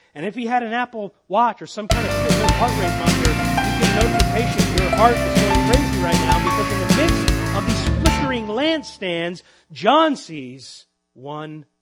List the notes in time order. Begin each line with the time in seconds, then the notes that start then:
1.90 G1 G2 D3 F3 G3 A#3 D4 E5, kick, open hi-hat
2.09 G1 D5, open hi-hat
2.29 G1, snare, open hi-hat
2.44 A2 A5
2.48 A1 F3 A3 C4 F4, kick, open hi-hat
2.67 A1, open hi-hat
2.83 F5
2.88 open hi-hat
3.04 G1 A2 F3 A3 C4 F4, snare, open hi-hat
3.24 A#1 A#2 D3 F3 A#3 C4 D4 F4, kick, open hi-hat
3.39 F5
3.43 A#1, open hi-hat
3.57 G5
3.62 A#1, open hi-hat
3.81 A#1 A#2 D3 F3 A#3 C4 D4 F4, snare, open hi-hat
3.96 F5
4.01 A#2, kick, open hi-hat
4.14 F5
4.19 A#1, kick, open hi-hat
4.39 open hi-hat
4.51 snare
4.58 G1, snare, open hi-hat
4.77 C2 C3 E3 G3 A3 C4 E4 G4, kick, open hi-hat
4.93 C5 E5 A5
4.97 C2 E4, open hi-hat
5.12 C2 D5
5.17 open hi-hat
5.34 C2 C3 E3 G3 A3 C4 E4, snare, open hi-hat
5.39 G4
5.50 A5
5.55 C3, kick, open hi-hat
5.65 snare
5.73 C2, kick, open hi-hat
5.93 open hi-hat
6.12 G#1, snare, open hi-hat
6.29 A1 A2 E3 C#5 A5, kick, open hi-hat
6.33 A3 C#4 E4
6.47 C#6, open hi-hat
6.51 A1
6.70 A1, open hi-hat
6.89 A1 A2 E3 A3 C#4 E4, snare, open hi-hat
7.08 A2, kick, open hi-hat
7.19 snare
7.28 A1, kick, open hi-hat
7.46 open hi-hat
7.67 G1, snare
7.86 A1, floor tom
8.05 D2 D3 F3 A3 C4 D4 F5 A5, kick, crash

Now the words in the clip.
And if he had an Apple Watch or some kind of Fitbit heart rate monitor, he'd get a notification. Your heart is going crazy right now because in the midst of these flickering lampstands, John sees one